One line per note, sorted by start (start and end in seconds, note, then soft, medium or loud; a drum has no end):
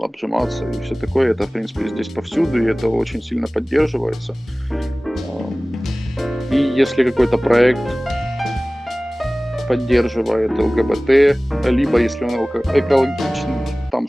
0.38 1.04 A#1 medium
0.38 0.91 A3 soft
0.38 0.91 C4 soft
0.38 0.92 D4 soft
0.38 0.92 F4 soft
0.38 kick soft
0.38 open hi-hat soft
0.73 closed hi-hat soft
0.94 open hi-hat soft
1.07 1.39 F2 medium
1.07 kick soft
1.07 open hi-hat soft
1.41 1.73 C3 medium
1.41 cross-stick soft
1.41 closed hi-hat soft
1.63 open hi-hat soft
1.74 2.27 F2 medium
1.74 1.95 G#3 soft
1.74 1.95 C4 soft
1.74 1.96 D#4 soft
1.74 1.96 G4 soft
1.74 kick soft
1.74 open hi-hat soft
2.09 closed hi-hat soft
2.32 2.76 G#3 soft
2.32 2.76 C4 soft
2.32 2.76 D4 soft
2.32 2.77 G4 soft
2.32 muted upright bass stroke soft
2.32 open hi-hat soft
2.44 3.09 A#1 medium
2.44 kick soft
2.44 open hi-hat soft
2.78 cross-stick soft
2.78 closed hi-hat soft
3.00 open hi-hat soft
3.11 3.76 D#2 medium
3.11 kick soft
3.11 open hi-hat soft
3.46 closed hi-hat soft
3.67 open hi-hat soft
3.79 4.44 A#1 medium
3.79 kick soft
3.79 open hi-hat soft
4.13 cross-stick soft
4.13 closed hi-hat soft
4.34 open hi-hat soft
4.47 5.00 C2 medium
4.47 kick soft
4.47 open hi-hat soft
4.70 4.81 A#3 soft
4.70 4.82 D4 soft
4.70 4.82 D#4 soft
4.70 4.82 G4 soft
4.82 closed hi-hat soft
5.03 5.15 A3 soft
5.03 5.16 C4 soft
5.03 5.16 D#4 soft
5.03 5.16 G4 medium
5.03 muted upright bass stroke soft
5.15 5.80 F2 medium
5.15 snare soft
5.39 high tom soft
5.51 high tom soft
5.74 high tom medium
5.84 6.49 A#1 medium
5.84 kick medium
5.84 snare soft
5.84 ride medium
6.06 kick soft
6.17 6.37 A3 medium
6.17 6.38 C4 medium
6.17 6.38 D4 medium
6.17 6.38 F4 medium
6.17 6.53 C5 medium
6.17 closed hi-hat soft
6.40 open hi-hat soft
6.51 7.16 F1 medium
6.51 6.72 A3 soft
6.51 6.72 C4 soft
6.51 6.72 D4 soft
6.51 6.72 F4 medium
6.51 6.83 D5 medium
6.51 kick soft
6.51 open hi-hat soft
6.83 7.20 C5 medium
6.83 cross-stick medium
6.83 closed hi-hat soft
7.07 open hi-hat soft
7.17 7.84 A#1 medium
7.17 7.50 A#4 medium
7.17 kick soft
7.17 open hi-hat soft
7.43 7.86 G#3 medium
7.43 7.87 C4 medium
7.43 7.87 D4 medium
7.43 7.87 F4 medium
7.53 closed hi-hat soft
7.73 7.87 G#4 medium
7.73 open hi-hat soft
7.85 8.20 F1 medium
7.85 8.07 C5 medium
7.85 kick soft
7.85 open hi-hat soft
8.06 8.43 F5 medium
8.06 kick medium
8.06 ride medium
8.22 8.54 A#2 medium
8.39 8.85 G5 loud
8.45 snare soft
8.56 9.21 D#2 medium
8.56 kick soft
8.56 open hi-hat soft
8.87 9.20 F5 medium
8.87 closed hi-hat soft
9.11 open hi-hat soft
9.20 9.89 A#1 medium
9.20 9.54 D#5 medium
9.20 kick soft
9.20 open hi-hat soft
9.53 9.91 D5 medium
9.58 cross-stick medium
9.58 closed hi-hat soft
9.80 open hi-hat soft
9.90 10.57 D2 medium
9.90 10.55 C5 medium
9.90 kick soft
9.90 open hi-hat soft
10.26 closed hi-hat soft
10.48 10.92 F3 medium
10.48 10.92 G#3 medium
10.48 10.93 B3 medium
10.48 10.93 D#4 medium
10.60 10.92 C#2 medium
10.60 kick soft
10.60 open hi-hat soft
10.93 11.25 C#2 medium
10.93 cross-stick soft
10.93 closed hi-hat soft
11.15 open hi-hat soft
11.28 11.80 C2 medium
11.28 kick soft
11.28 open hi-hat soft
11.51 11.62 D#3 medium
11.51 11.62 G3 medium
11.51 11.62 A#3 medium
11.51 11.62 D4 medium
11.63 11.95 C5 medium
11.63 closed hi-hat soft
11.83 11.96 D#3 medium
11.83 11.96 G3 medium
11.83 11.96 A#3 medium
11.83 11.97 D#4 medium
11.83 muted upright bass stroke soft
11.83 open hi-hat soft
11.96 12.61 D#2 medium
11.96 12.33 D5 medium
11.96 kick soft
11.96 open hi-hat soft
12.29 cross-stick medium
12.29 closed hi-hat soft
12.35 12.68 C5 medium
12.64 13.29 F2 medium
12.64 12.85 D#3 soft
12.64 12.85 F#3 soft
12.64 12.85 A3 soft
12.64 kick soft
12.64 open hi-hat soft
12.68 12.86 C4 medium
12.68 12.87 D#5 medium
12.90 13.20 F5 medium
12.97 closed hi-hat soft
13.18 13.64 D#3 medium
13.18 13.64 F#3 medium
13.18 13.65 A3 medium
13.18 13.65 D4 medium
13.18 13.85 F#5 medium
13.18 snare medium
13.18 ride medium
13.32 13.90 C2 medium
13.66 cross-stick medium
13.66 closed hi-hat soft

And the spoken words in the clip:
обжиматься и все такое. Это, в принципе, здесь повсюду, и это очень сильно поддерживается. Эм, и если какой-то проект поддерживает ЛГБТ, либо если он экологичный, там